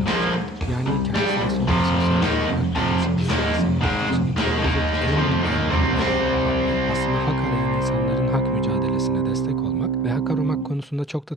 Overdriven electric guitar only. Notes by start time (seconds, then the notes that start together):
0.06 A#2 F3 A#3
0.86 C3 G3
1.14 G3 D4 G4
1.41 C3 G3
1.67 F2 C3 F3
2.22 D#3 A#3 D#4
2.48 F2 C3
2.75 F2 C3 F3
3.02 F2 C3
3.28 D#3 A#3 D#4
3.55 F2 C3
3.81 G#2 D#3 G#3
4.08 F2 C3
4.36 D#3 A#3 D#4
4.62 D#3 A#3 D#4
5.15 F2 C3 F3
5.43 D#3 A#3 D#4
5.70 C3 G3 C4
5.97 C3 G3 C4